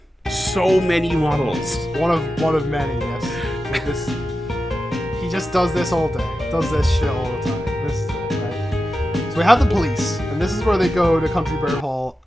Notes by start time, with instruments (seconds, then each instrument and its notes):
0.25 fingered electric bass A#1, clean electric guitar D#4 G4, kick, closed hi-hat
0.47 fingered electric bass A#1, clean electric guitar F4 G#4, kick, closed hi-hat
0.68 fingered electric bass A#1, clean electric guitar D#4 G#4, snare, closed hi-hat
0.88 fingered electric bass A#1, closed hi-hat
1.10 fingered electric bass A#1, clean electric guitar G4 A#4, kick, closed hi-hat
1.31 fingered electric bass A#2, clean electric guitar G#4 C5, kick, snare, closed hi-hat
1.52 fingered electric bass A#1, clean electric guitar F4 A#4, snare, closed hi-hat
1.74 fingered electric bass A#1, kick, open hi-hat
1.94 clean electric guitar D#4 G4, closed hi-hat
2.16 fingered electric bass A#1, clean electric guitar F4 G#4, closed hi-hat
2.37 fingered electric bass A#1, clean electric guitar F4 G#4, snare, closed hi-hat
2.58 fingered electric bass A#1, closed hi-hat
2.79 fingered electric bass A#1, clean electric guitar F4 A#4, kick, closed hi-hat
3.01 fingered electric bass A#2, clean electric guitar G#4 C5, kick, closed hi-hat
3.22 fingered electric bass A#1, clean electric guitar F4 A#4, snare, closed hi-hat
3.43 fingered electric bass A#1, clean electric guitar F4 G#4, kick, open hi-hat
3.65 clean electric guitar D#4 G4, closed hi-hat
3.85 fingered electric bass A#1, clean electric guitar F4 G#4, kick, closed hi-hat
4.07 fingered electric bass A#1, clean electric guitar F4 G#4, snare, closed hi-hat
4.29 fingered electric bass A#1, closed hi-hat
4.49 fingered electric bass A#1, clean electric guitar F4 A#4, kick, closed hi-hat
4.71 fingered electric bass A#2, clean electric guitar G#4 C5, kick, closed hi-hat
4.91 fingered electric bass A#1, clean electric guitar G4 A#4, snare, closed hi-hat
5.13 fingered electric bass A#1, kick, open hi-hat
5.34 clean electric guitar D#4 G4, closed hi-hat
5.55 fingered electric bass A#1, clean electric guitar G4 A#4, closed hi-hat
5.76 fingered electric bass A#1, clean electric guitar G4 A#4, snare, closed hi-hat
5.97 fingered electric bass A#1, kick, closed hi-hat
6.19 fingered electric bass A#1, clean electric guitar G4 C5, kick, closed hi-hat
6.39 fingered electric bass A#2, clean electric guitar A#4 D5, kick, closed hi-hat
6.60 fingered electric bass A#1, clean electric guitar G4 C5, snare, closed hi-hat
6.82 fingered electric bass G1, clean electric guitar G4 A#4, kick, open hi-hat
7.03 fingered electric bass G#1, clean electric guitar D#4 G#4, kick, crash
7.24 clean electric guitar G4 A#4, kick, closed hi-hat
7.35 fingered electric bass G#1
7.45 snare, closed hi-hat
7.67 fingered electric bass G#1, clean electric guitar G4 A#4, kick, closed hi-hat
7.88 fingered electric bass G#1, kick, closed hi-hat
8.09 fingered electric bass G#1, clean electric guitar G4 A#4, kick, snare, closed hi-hat
8.30 fingered electric bass G#1, clean electric guitar D#4 G#4, snare, closed hi-hat
8.51 fingered electric bass G1, clean electric guitar D#4 G4, open hi-hat
8.72 fingered electric bass G#1, clean electric guitar D#4 G#4, kick, closed hi-hat
8.93 clean electric guitar G4 A#4, closed hi-hat
9.04 fingered electric bass G#1
9.14 clean electric guitar D#4 G#4, snare, closed hi-hat
9.35 fingered electric bass G#1, clean electric guitar D#4 G4, closed hi-hat
9.56 fingered electric bass G#1, clean electric guitar D#4 G#4, kick, closed hi-hat
9.77 fingered electric bass G#1, clean electric guitar G4 A#4, kick, closed hi-hat
9.98 fingered electric bass G#1, clean electric guitar D#4 G#4, snare, closed hi-hat
10.19 fingered electric bass G#1, clean electric guitar D#4 G4, kick, open hi-hat
10.41 fingered electric bass A#1, clean electric guitar F4 G#4, kick, closed hi-hat
10.61 clean electric guitar G4 A#4, kick, closed hi-hat
10.72 fingered electric bass A#1
10.83 snare, closed hi-hat
11.03 fingered electric bass A#1, clean electric guitar G4 A#4, kick, closed hi-hat
11.25 fingered electric bass A#1, kick, closed hi-hat
11.46 fingered electric bass A#1, clean electric guitar G4 A#4, kick, closed hi-hat
11.67 fingered electric bass A#1, clean electric guitar F4 G#4, snare, closed hi-hat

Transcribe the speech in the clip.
So many models. One of one of many, yes. With this, he just does this all day. Does this shit all the time. This is it, right? So we have the police, and this is where they go to Country Bear Hall,